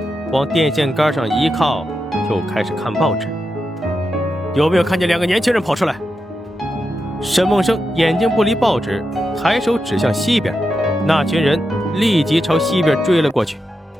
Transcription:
Already playing: E2 D#5
0.00 G#3
0.26 B3 E4
0.50 A2 E5
0.79 E3
1.05 C#4 E4
1.30 D#2 F#5
1.59 D#3
1.87 C#4 A4
2.12 G#2 G#5
2.41 F#3
2.69 C4 G#4
2.95 A2 E5
3.26 E3
3.54 C#4 G#4
3.82 F#2 D#5
4.13 D#3 C#5
4.44 D#4 A4
4.73 G#2 C5
5.07 G#4
5.37 D#4
5.69 G#3
5.99 G#4
6.30 D#4
6.59 C#2 G#5
6.75 G#2
6.89 E3
7.05 C#4
7.18 G#4
7.32 E4
7.45 C2 F#5
7.61 C3
7.75 G#3
7.88 D#4
7.98 G#5
8.03 G#4 F#5
8.15 D#4 E5
8.23 F#5
8.31 C#2 E5
8.46 G#2
8.61 G#3
8.74 C#4
8.89 G#4
9.04 C#4
9.15 C#5 F#5
9.32 G#4
9.45 C#5 G#5
9.61 G#4
9.75 C#4
9.89 G#3
9.97 G#2
10.01 D#5
10.17 D#3
10.30 B3
10.44 D#4
10.53 E5
10.59 G#4 D#5
10.70 B4 C#5
10.78 D#5
10.84 G2 C#5
11.00 G3
11.15 A#3
11.29 D#4
11.43 A#4
11.56 D#4
11.70 G#2 B4
11.85 D#3
11.99 B3
12.13 D#4
12.26 G#4
12.40 D#4
12.53 B3 C#5
12.69 D#3
12.83 B3 D#5
12.98 D#4
13.14 B3

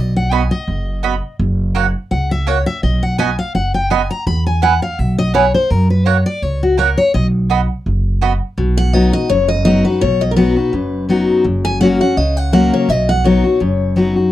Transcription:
Already playing: B1 D#5
0.16 F#5
0.31 B3 F#4 D#5 G#5 B5
0.51 D#5
0.68 F#1
1.03 B3 F#4 D#5 B5
1.39 F#1
1.75 A#3 F#4 C#5 F#5
2.11 C#2 F#5
2.31 E5
2.47 A#3 F#4 C#5 F#5
2.66 E5
2.83 B1 D#5
3.03 F#5
3.18 B3 F#4 D#5 G#5 B5
3.39 F5
3.55 F#1 F#5
3.74 G5
3.90 B3 F#4 D#5 G#5 B5
4.10 A#5
4.27 E2 B5
4.46 G#5
4.62 B3 E4 B4 F#5 G#5
4.82 F5
4.99 B1 E5
5.18 D#5
5.34 B3 E4 B4 C#5 G#5
5.54 C5
5.70 F#2 A#4
5.90 B4
6.06 A#3 F#4 C#5 F#5
6.26 D5
6.42 C#2 C#5
6.63 F#4
6.78 A#3 F#4 A#4 C#5 F#5
6.97 C#5
7.14 B1 D#5
7.50 B3 F#4 D#5 B5
7.86 F#1
8.21 B3 F#4 D#5 B5
8.58 B1 B2
8.77 F#5
8.93 F#3 B3 D#4 F#4 D#5
9.12 D#4 F#4 D#5
9.29 F#1 F#2 C#5
9.48 D#5
9.65 F#3 B3 D#4 F#4 D#5
9.85 D#4 F#4 B4
10.01 B1 B2 C#5
10.21 D#5
10.31 A#4
10.36 F#3 B3 D#4 F#4 B4
10.56 D#4 F#4
10.73 F#1 F#2
11.09 F#3 B3 D#4 F#4
11.44 F#1 F#2
11.65 G#5
11.80 F#3 A#3 C#4 F#4 F#5
12.00 C#4 F#4 F#5
12.17 C#2 C#3 D#5
12.37 F#5
12.52 F#3 A#3 C#4 F#4 F#5
12.74 C#5
12.89 B1 B2 D#5
13.09 F#5
13.24 F#3 B3 D#4 F#4 C#5
13.44 D#4 F#4
13.60 F#1 F#2
13.96 F#3 B3 D#4 F#4
14.16 D#4 F#4

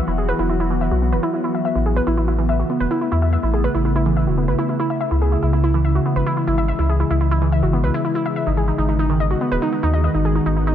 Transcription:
Already playing: E3 F#3 B3 F#4
0.08 E1 E4
0.18 G#4
0.29 B4
0.39 E1 E4
0.50 E4
0.60 E4
0.71 E3
0.81 E5
0.91 B1 F#4
1.02 B3
1.12 E1 B4
1.23 E4
1.34 E4
1.44 E4
1.55 E5
1.65 E5
1.75 A1 C#3 A3 E4
1.86 G#4
1.96 B4
2.07 A1 E4
2.17 E4
2.28 E4
2.38 E3
2.49 E5
2.59 F#4
2.70 B3
2.80 E1 B4
2.91 E4
3.01 E4
3.12 E2 E4
3.22 E5
3.33 E5
3.43 A1 E4
3.54 G#4
3.64 B4
3.75 A1 E4
3.85 E4
3.96 E4
4.06 E3
4.17 E5
4.27 E1 F#4
4.38 B3
4.48 A1 B4
4.59 E4
4.69 E4
4.80 E4
4.90 E5
5.01 E5
5.11 C#2 E3 G#3 E4
5.22 G#4
5.32 E4
5.43 C#2 E4
5.53 E4
5.64 E4
5.74 E3
5.85 E5
5.95 F#4
6.06 B3
6.16 G#1 B4
6.27 E4
6.37 E4
6.47 G#1 E4
6.58 E5
6.68 E5
6.79 C#2 E4
6.89 G#4
7.00 E4
7.10 C#2 E4
7.21 E4
7.31 E4
7.42 E3
7.52 E5
7.63 G#1 F#4
7.73 B3
7.84 C#2 B4
7.94 E4
8.05 E4
8.15 E4
8.26 E5
8.36 E5
8.47 G#1 D#3 B3 D#4 F#4
8.57 G#4
8.68 D#4
8.78 G#1 D#4
8.89 D#4
8.99 D#4
9.10 D#3
9.20 D#5
9.31 F#4
9.41 B3
9.52 D#1 B4
9.62 D#4
9.73 D#4
9.83 D#2 D#4
9.94 D#5
10.04 D#5
10.15 G#1 D#4
10.25 G#4
10.35 D#4
10.46 G#1 D#4
10.57 D#4
10.67 D#4

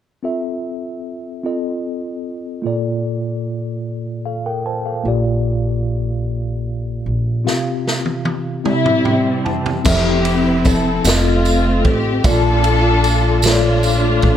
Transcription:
0.23 C4 F4 A4 E5
1.44 C4 F4 A4 D#5
2.62 A#2 A#3 F4 A4
2.67 D5
4.26 A4 F5
4.46 A#4 G5
4.66 C5 A5
4.86 A4 F5
5.04 A#1 A#2 A#3 F4 G4
5.08 D5
7.06 A#1
7.44 C3 C4 F4 G4 F5, snare
7.87 snare
8.06 high tom
8.25 high tom
8.64 C3 G3 C4 E4 G4 D5, mid tom
8.73 E5
8.86 mid tom
9.05 G5, mid tom
9.45 A5, floor tom
9.66 floor tom
9.84 F1 F3 C4 E4 G4 A4 E5, kick, crash, tambourine
10.25 ride
10.65 A4, kick, ride, tambourine
11.04 F1 A3 C4 F4 A4 D#5, snare, ride, tambourine
11.45 ride, tambourine
11.85 A1 G4, kick, ride
12.24 A#1 A#2 A#3 D4 F4 A4 D5, kick, ride, tambourine
12.64 ride
13.04 ride, tambourine
13.42 A#2 A3 D4 F4 A4 C#5, snare, ride, tambourine
13.52 D5
13.83 ride, tambourine
14.22 A1, kick, ride

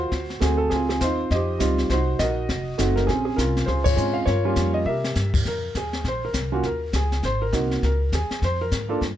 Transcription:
Already playing: D#2 F4 F#4 C5
0.12 D2, brush sweep, kick, snare
0.30 snare
0.40 D2 A3 C4 F#4 G#4, kick, snare, hi-hat pedal
0.58 A4
0.70 C#2 C4 F4 G#4, brush sweep, kick, snare
0.89 G#4, snare
1.01 D#2 D#4 F4 C5, kick, snare, hi-hat pedal
1.31 F2 G4 C5 D#5, brush sweep, kick, snare
1.59 C#2 G3 C4 D#4 F4, kick, snare, hi-hat pedal
1.78 snare
1.90 C2 D#4 F#4 C5, brush sweep, kick, snare
2.19 A#1 F#4 A#4 D#5, kick, snare, hi-hat pedal
2.49 F1, brush sweep, kick, snare
2.78 F#1 A3 C4 D#4 F#4, kick, snare, hi-hat pedal
2.96 A#4, snare
3.07 A#1 C4 C#4 G#4, brush sweep, kick, snare
3.25 G#4
3.36 C2 C#4 F4 A#4, kick, snare, hi-hat pedal
3.57 snare
3.66 C#2 F4 G#4 C5, brush sweep, kick, snare
3.84 F4 G#4 C#5, kick, ride
3.96 G#2 G#3 C4 C#4 F4, hi-hat pedal
4.14 F5
4.26 G2 F4 A#4 C#5, brush sweep, kick, snare
4.45 G3 A#3 C#4 F4
4.56 F2, kick, snare, hi-hat pedal
4.74 D#5
4.85 C3 G4 A#4 E5
5.04 snare
5.15 G2, snare, hi-hat pedal
5.34 kick, crash
5.45 F2 A#4, brush sweep, kick, snare
5.75 D#2 G#4, kick, snare, hi-hat pedal
5.93 snare
6.04 A#1 C5, brush sweep, kick, snare
6.25 A#4
6.34 C2, kick, snare, hi-hat pedal
6.52 A#3 C#4 F4 F#4
6.63 D#2 A#4, brush sweep, kick, snare
6.93 C#2 G#4, kick, snare, hi-hat pedal
7.12 snare
7.23 G#1 C5, brush sweep, kick, snare
7.42 A#4
7.52 C2 A#3 C4 D#4 F#4, kick, snare, hi-hat pedal
7.71 snare
7.82 C#2 A#4, brush sweep, kick, snare
8.12 D#2 G#4, kick, snare, hi-hat pedal
8.30 muted upright bass stroke, snare
8.42 F2 C5, brush sweep, kick, snare
8.61 A#4
8.72 G#2, kick, snare, hi-hat pedal
8.89 A#3 D4 F4 A4
9.01 G2, brush sweep, kick, snare

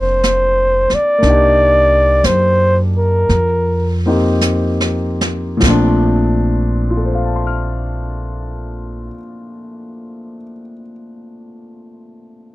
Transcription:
Already playing: F1 A#3 C4 D4 F4 C5
0.23 snare, hi-hat pedal
0.90 muted upright bass stroke, snare
0.94 D5
1.18 A#3 D4
1.22 C2 D#4, brush sweep, snare
1.29 G4
2.24 F#2 C5, snare, hi-hat pedal
2.98 A#4
3.29 F2, brush sweep, snare
4.06 A#3 C4 D#4 G4
4.41 snare, hi-hat pedal
4.80 snare
5.21 snare
5.57 A#2 F3
5.63 A#1 A3 C4, kick, snare, china
5.69 D4
6.90 F4
6.97 A4
7.05 C5
7.15 F5
7.25 A5
7.36 C6
7.47 F6

